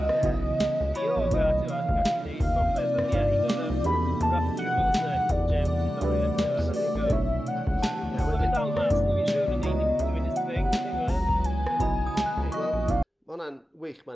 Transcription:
Already playing: C#3 E3 F#3 B3 E4 F#4 C#5 D#5, downlifter
0.09 cross-stick
0.22 B1 C#3 B3 E4 F#4 D#5, kick, closed hi-hat
0.59 C#2, snare, closed hi-hat
0.81 C#2
0.95 C#5 B5, closed hi-hat
1.16 A#1
1.30 C2 C3 F3 A#3 C4 D#4 F4 D#5, kick, closed hi-hat
1.68 F5, closed hi-hat
1.89 D2, kick
2.05 snare, closed hi-hat
2.25 D#2
2.40 D#2 F5, kick, open hi-hat
2.61 kick
2.76 D5, closed hi-hat
2.97 G2, cross-stick
3.11 G2 C3 A#3 D#4 F4 F5, kick, closed hi-hat
3.48 D6, snare, closed hi-hat
3.70 C2
3.83 E2 E3 G3 A3 D4 F#4 G4 G#4 F#5 B5, closed hi-hat
3.93 A4
4.20 E2 A5, closed hi-hat
4.57 F#5, closed hi-hat
4.78 A1, kick
4.94 snare, closed hi-hat
5.14 E2
5.29 E2 D5, kick, closed hi-hat
5.50 kick
5.65 D5, closed hi-hat
6.00 D2 E3 D4 F#4 G4 B4, closed hi-hat
6.38 E2, snare, closed hi-hat
6.58 E2
6.74 D5, open hi-hat
6.95 A1
7.09 B1 B2 D3 A3 B3 D4 E4 C#5 E5, kick, closed hi-hat
7.47 F#5, closed hi-hat
7.67 C#2, kick
7.83 A5, snare, closed hi-hat
8.03 D2
8.18 D2 F#5, kick, open hi-hat
8.39 kick
8.55 D5, closed hi-hat
8.76 F#2, cross-stick
8.90 F#2 B2 A3 D4 E4 D5, kick, closed hi-hat
9.28 snare, closed hi-hat
9.48 B1
9.62 C#2 C#3 F#3 B3 E4 F#4 D#5 A#5, closed hi-hat
9.66 C#5
9.99 C#2 E5, closed hi-hat
10.36 F#5, closed hi-hat
10.56 F#1, kick
10.72 snare, closed hi-hat
10.92 C#2
11.08 C#2 A#5, kick, open hi-hat
11.29 kick
11.44 G#5, closed hi-hat
11.66 cross-stick
11.78 B1 C#3 B3 E4 F#4 D#5 B5, kick, closed hi-hat
12.07 D#6
12.16 C#2, snare, closed hi-hat
12.26 F#6
12.37 C#2
12.52 D#5 C#6, closed hi-hat
12.73 A#1
12.87 C2 C3 A#3 D#4 F4 D5 F5, kick, closed hi-hat

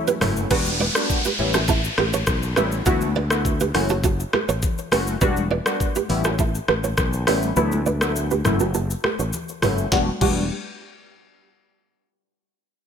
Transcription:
Already playing: F#3 A3 C#4 E4
0.07 G4 B4, shaker
0.21 F#1 F#3 A3 C#4 E4 A4 C#5, cross-stick, mid tom, open hi-hat, high conga, shaker
0.37 shaker
0.51 E1 G3 B3 D4 F#4 G4 B4, kick, crash, downlifter, low conga, shaker
0.66 high conga, shaker
0.80 B4 D5, high conga
0.95 G3 B3 D4 F#4, cross-stick, shaker
1.10 kick, shaker
1.25 G4 B4, high conga, shaker
1.39 A1 G3 B3 C#4 E4, low conga
1.54 F#4 A4, cross-stick, shaker
1.68 E4 A4, kick, shaker
1.84 shaker
1.98 A1 G4 B4, cross-stick, high conga
2.13 A4 C#5, shaker
2.27 B1, kick, cross-stick, low conga, shaker
2.43 shaker
2.56 A1 G3 B3 C#4 E4 G4 B4, cross-stick, high conga, shaker
2.72 shaker
2.86 D2 A3 B3 E4 F#4 B4, kick, low conga, shaker
3.01 high conga, shaker
3.16 B4 D5, high conga
3.30 A3 B3 E4 F#4, cross-stick, shaker
3.45 kick, shaker
3.60 G4 B4, high conga, shaker
3.74 F#1 A3 C#4 E4 F#4, cross-stick, open hi-hat, low conga
3.89 F#4 A4, shaker
4.04 F#4 A4, kick, shaker
4.20 shaker
4.33 G4 B4, cross-stick, high conga
4.48 A1 A4 C#5, shaker
4.62 kick, low conga, shaker
4.78 shaker
4.92 F#1 A3 C#4 E4 F#4 G4 B4, cross-stick, open hi-hat, high conga, shaker
5.07 shaker
5.21 E1 G3 B3 D4 F#4 G4 B4, kick, low conga, shaker
5.37 high conga, shaker
5.51 B4 D5, high conga
5.66 G3 B3 D4 F#4, cross-stick, shaker
5.80 kick, shaker
5.95 G4 B4, high conga, shaker
6.09 A1 G3 B3 C#4 E4, open hi-hat, low conga
6.24 F#4 A4, cross-stick, shaker
6.39 E4 A4, kick, shaker
6.55 shaker
6.68 A1 G4 B4, cross-stick, high conga
6.84 A4 C#5, shaker
6.97 B1, kick, cross-stick, low conga, shaker
7.13 shaker
7.27 A1 G3 B3 C#4 E4 G4 B4, cross-stick, open hi-hat, high conga, shaker
7.42 shaker
7.56 D2 F#3 A3 B3 E4 F#4 B4, low conga, shaker
7.72 high conga, shaker
7.86 B4 D5, high conga, shaker
8.01 F#3 A3 B3 E4, cross-stick, shaker
8.16 shaker
8.31 G4 B4, high conga, shaker
8.44 F#1 F#3 A3 C#4 E4, cross-stick, mid tom, low conga, shaker
8.60 F#4 A4, shaker
8.74 F#4 A4, shaker
8.90 shaker
9.04 G4 B4, cross-stick, high conga
9.19 A1 A4 C#5, shaker
9.33 low conga, shaker
9.49 shaker
9.62 F#1 F#3 A3 C#4 E4 G4 B4, cross-stick, mid tom, open hi-hat, high conga, shaker
9.78 shaker
9.91 E1 G3 B3 D4 F#4 G4, kick, snare, high conga
10.21 E1 G3 B3 D4 F#4 G4, kick, crash, high conga

